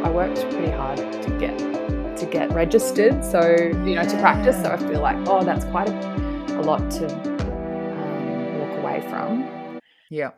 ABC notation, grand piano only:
X:1
M:4/4
L:1/16
Q:1/4=98
K:Em
V:1 name="Grand piano"
E D C D E2 E2 D2 D E D E2 D | E D C D E2 E2 D2 D E D E2 D | E D C D E2 E2 D2 D E D E2 D | [E,G,B,E]16 |]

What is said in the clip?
I worked pretty hard to get to get registered. So you know to practice. So I feel like oh, that's quite a a lot to um, walk away from. Yeah.